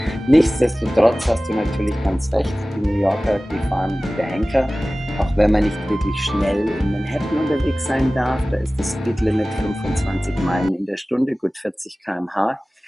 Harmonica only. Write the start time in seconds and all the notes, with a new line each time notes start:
0.07 G5
0.74 D#5
0.88 C5
1.13 D#5
1.26 C5
2.85 A#4
3.11 C5
3.24 D#5
3.50 G5
4.05 F5
4.29 D#5
4.42 F5
4.69 F5
5.62 G5
5.88 C6
6.29 D6
6.42 A5
6.81 G5
7.20 C5
9.19 G5
9.98 F5
10.25 F5
10.38 B4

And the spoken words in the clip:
Nichtsdestotrotz hast du natürlich ganz recht. Die New Yorker, die fahren wie der Henker. Auch wenn man nicht wirklich schnell in Manhattan unterwegs sein darf, da ist das Speedlimit 25 Meilen in der Stunde, gut 40 kmh,